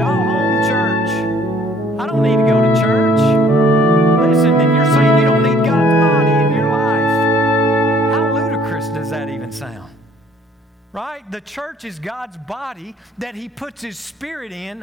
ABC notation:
X:1
M:3/4
L:1/8
Q:1/4=78
K:A
V:1 name="Trumpet"
a4- a z | e4 d2 | e4 g2 | a6- |
a6 |]
V:2 name="Trumpet"
C4- C z | E2 E2 F2 | E4 B2 | A6- |
A6 |]
V:3 name="Trombone" clef=bass
F, E, F, E, F, G, | A,2 A,4 | B,2 A,2 G,2 | C6- |
C6 |]
V:4 name="Tuba" clef=bass
A,,4- A,, z | C, B,, A,, C, D, E, | E, D, C, B,, E, D, | A,,6- |
A,,6 |]